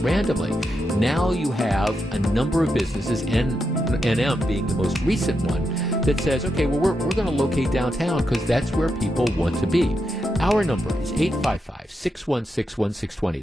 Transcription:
Already playing: A4
0.08 A3 C4 E4 G4 C5, kick, shaker
0.24 high bongo, shaker
0.36 A1, shaker
0.50 A3 C4 E4 G4 C5, shaker
0.62 finger snap, kick, high bongo, shaker
0.79 E2, shaker
0.89 A3 C4 E4 G4 C5, high bongo, shaker
1.06 shaker
1.16 A1 A3 C4 E4 G4 A4, kick, shaker
1.32 high bongo, shaker
1.45 shaker
1.59 A3 C4 E4 G4 E5, high bongo, shaker
1.71 A1, kick, shaker
1.85 A3 C4 E4 G4 C5, finger snap, shaker
1.97 high bongo, shaker
2.13 A1, shaker
2.24 D3 F3 A3 C4 D4 E4 F4 C5, kick, high bongo, shaker
2.41 shaker
2.52 D2, shaker
2.66 A3 D4 E4 F4 C5, high bongo, shaker
2.79 finger snap, kick, shaker
2.94 A1, high bongo, shaker
3.05 A3 D4 E4 F4 C5, shaker
3.23 shaker
3.32 D2 A3 D4 E4 F4 A4, kick, high bongo, shaker
3.50 shaker
3.61 high bongo, shaker
3.74 A3 D4 E4 F4 E5, shaker
3.87 D2, kick, shaker
4.01 A3 D4 E4 F4 C5, finger snap, high bongo, shaker
4.15 shaker
4.30 A1, high bongo, shaker
4.40 F3 A3 E4 F4 G4 A4 C5 E5, kick, shaker
4.56 high bongo, shaker
4.68 F1, shaker
4.83 A3 E4 F4 G4 C5, high bongo, shaker
4.95 finger snap, kick, shaker
5.10 C2, shaker
5.21 A3 E4 F4 G4 C5, high bongo, shaker
5.39 shaker
5.49 F1 A3 E4 F4 G4 A4, kick, high bongo, shaker
5.65 shaker
5.77 shaker
5.91 A3 E4 F4 G4 E5, high bongo, shaker
6.03 F1, kick, shaker
6.17 A3 E4 F4 G4 C5, finger snap, high bongo, shaker
6.31 shaker
6.46 F1, shaker
6.56 A#3 D4 F4 A4 C5, kick, high bongo, shaker
6.73 shaker
6.84 A#1, high bongo, shaker
6.99 A#3 D4 F4 A4 C5, shaker
7.11 finger snap, kick, shaker
7.26 F2, high bongo, shaker
7.38 A#3 D4 F4 A4 C5, shaker
7.53 high bongo, shaker
7.65 A#1 A#3 D4 F4 A4 C5, kick, shaker
7.81 shaker
7.92 high bongo, shaker
8.07 A#3 D4 F4 A4 F5, shaker
8.19 A#1, kick, high bongo, shaker
8.33 A#3 D4 F4 A4 C5, finger snap, shaker
8.47 shaker
8.61 A#1, high bongo, shaker
8.72 G3 A3 C4 E4 G4 C5, kick, shaker
8.88 high bongo, shaker
9.00 A1, shaker
9.15 A3 C4 E4 G4 C5, shaker
9.27 finger snap, kick, high bongo, shaker
9.42 E2, shaker
9.53 A3 C4 E4 G4 C5, high bongo, shaker
9.70 shaker
9.80 A1 A3 C4 E4 G4 A4, kick, shaker
9.97 high bongo, shaker
10.09 shaker
10.23 A3 C4 E4 G4 E5, high bongo, shaker
10.36 A1, kick, shaker
10.50 A3 C4 E4 G4 C5, finger snap, shaker
10.63 high bongo, shaker
10.78 A1, shaker
10.88 D3 F3 A3 D4 E4 F4 C5, kick, high bongo, shaker
11.06 shaker
11.16 D2, shaker
11.31 A3 D4 E4 F4 C5, high bongo, shaker
11.44 finger snap, kick, shaker

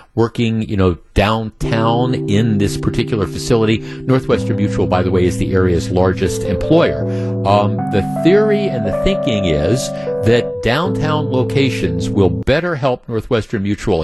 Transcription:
1.61 D3 C4 E4 G4
4.30 A2 G3 C4 B4
6.24 A4
6.45 C5
6.63 D5
6.83 E5
7.00 A2 G3 C#4 F#4 B4
7.77 D3 G3 C4 F#5
8.16 E5
8.85 C#5
8.93 D5
10.07 B4
10.84 A2 G3 C4 A4
12.01 A2 G3 C4

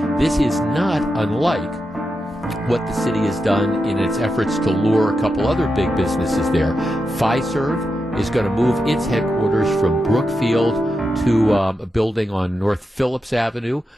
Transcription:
Already playing: F2 D4
0.03 F3 A3 D4
0.50 F3 A3 D4
0.98 F3 A3 D4
1.46 F3 A3 D4
1.95 F3 A3 D4
2.43 A1 A3
2.96 E3 A3 C4
3.49 E3 A3 C4 E4
3.98 E3 A3 C4
4.45 E3 A3 C4 D4
4.92 E3 A3 C4
5.38 C2 C4
5.86 E3 A3 C4
6.31 E3 A3 C4
6.77 E3 A3 C4
7.23 E3 A3 C4
7.68 E3 A3 C4
8.11 A#1 A#3
8.61 D3 G3 D4
9.12 D3 G3 D4 G4
9.60 D3 G3 D4
10.05 D3 G3 D4 E4
10.52 D3 G3 D4
10.97 B1 D4
11.48 E3 G#3 D4

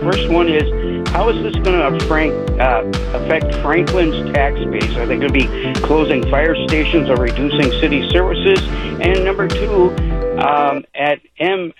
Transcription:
0.01 D3 A3 D4 F4 A4
0.12 D2 B4, kick, snare, clap
0.36 F2 A3 D4 F4 A4
0.59 A4, kick
0.72 A3 D4 F4 A4
0.82 F2 F4
1.06 D2, kick, snare, clap
1.18 A3 D4 F4 A4
1.29 D#2 E4
1.54 E2 B3 D4 E4 G4, kick
1.66 clap
1.76 G4
1.89 E3 B3 D4 E4 G4
2.00 E2 A4, kick, snare, clap
2.23 G1 B3 D4 E4 G4 B4
2.48 G1, kick
2.59 B3 D4 E4 G4
2.70 G2 B4
2.83 G2
2.94 G1, kick, snare, clap
3.06 B3 D4 E4 G4
3.17 C#2 D5
3.41 D2 A3 D4 F4 A4 D5, kick
3.53 clap
3.64 A4
3.76 D3 A3 D4 F4 G4
3.88 D2 B4, kick, snare, clap
4.12 D2 A3 D4 F4 A4
4.34 A4, kick
4.47 A3 D4 F4 A4
4.58 C2 F4
4.81 D2, kick, snare, clap
4.94 A3 D4 F4 A4
5.05 B1 E4
5.29 C2 A3 C4 E4 A4, kick
5.41 clap
5.52 G4
5.64 C3 A3 C4 E4 A4
5.75 C2 A4, kick, snare, clap
5.98 C2 A3 C4 E4 A4 C5
6.23 C3, kick
6.34 A3 C4 E4 A4
6.46 C5
6.58 C2
6.69 kick, snare, clap
6.81 A3 C4 E4 A4
6.92 D2 A3 D4 F4 A4 D5
7.16 D5, kick
7.28 clap
7.39 A4
7.51 D3 A3 D4 F4 A4
7.63 D2 B4, kick, snare, clap
7.86 F2 A3 D4 F4 A4
8.10 A4, kick
8.22 A3 D4 F4 A4
8.34 F2
8.56 D2, kick, snare, clap
8.69 A3 D4 F4 A4
8.80 D#2
9.04 E2 B3 D4 E4 G4 A4, kick
9.16 clap
9.27 G4
9.39 E3 B3 D4 E4 A4
9.50 E2 B4, kick, snare, clap
9.74 E2 B3 D4 E4 G4
9.98 E3, kick
10.10 B3 D4 E4 G4
10.22 B4
10.33 E2
10.56 B3 D4 E4 A4
10.68 D5

